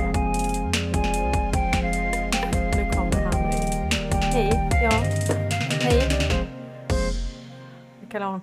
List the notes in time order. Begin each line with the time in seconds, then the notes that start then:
Already playing: F1 F3 G#3 C4 F4 G#4 C5 F5
0.14 F1 F5 G#5, kick, closed hi-hat
0.22 F3 G#3 C4
0.27 G#4
0.34 closed hi-hat
0.39 closed hi-hat
0.44 closed hi-hat
0.49 closed hi-hat
0.54 closed hi-hat
0.64 F2
0.73 D5, finger snap, snare, closed hi-hat
0.91 F1 F3 G#3 C4 G#5, kick, closed hi-hat
0.96 G#4
1.04 snare
1.14 closed hi-hat
1.23 C2
1.33 F1, kick, closed hi-hat
1.53 F1 C5 G5, kick, closed hi-hat
1.73 F1, finger snap, kick, snare, closed hi-hat
1.81 F3 G#3 C4 F5
1.85 G#4
1.93 D#5, closed hi-hat
2.13 cross-stick, closed hi-hat
2.33 F5 G5, finger snap, snare, closed hi-hat
2.43 cross-stick
2.50 F1 F3 G#3 C4 C5 F5, kick, closed hi-hat
2.55 G#4
2.73 F1, kick, closed hi-hat
2.90 F1 F3 G#3 C4, kick, closed hi-hat
2.95 D#4
3.10 D#1 D#3 G3 A#3 G4 A#4 D#5, kick, closed hi-hat
3.14 G4
3.32 D#1 D#5 G5, kick, closed hi-hat
3.40 D#3 G3 A#3
3.44 G4
3.52 closed hi-hat
3.57 closed hi-hat
3.62 closed hi-hat
3.67 closed hi-hat
3.72 closed hi-hat
3.82 D#2
3.91 D5, finger snap, snare, closed hi-hat
3.97 D#1
4.09 D#1 D#3 G3 A#3 G5, kick, closed hi-hat
4.14 G4
4.22 snare
4.31 closed hi-hat
4.51 D#1, kick, closed hi-hat
4.71 C2 C3 C4 C5 F5, kick, closed hi-hat
4.91 G2, finger snap, kick, snare, closed hi-hat
4.98 D#3 C4 D#5, closed hi-hat
5.02 D3 G4, closed hi-hat
5.11 D#5, closed hi-hat
5.16 closed hi-hat
5.21 closed hi-hat
5.26 closed hi-hat
5.31 cross-stick, closed hi-hat
5.50 F5, snare, closed hi-hat
5.60 C3, snare
5.68 D3 D#3 C4 D#5, snare, closed hi-hat
5.73 G4
5.80 snare
5.90 C2 C5, kick, snare, closed hi-hat
6.00 snare
6.08 D#3 C4 D4 D5, snare, closed hi-hat
6.13 G4
6.20 D#2, snare, closed hi-hat
6.30 F1 F3 G#3 C4 G#4 C5 F5, kick, snare
6.90 F1 F3 G#3 C4 G#4 C5 F5, kick, crash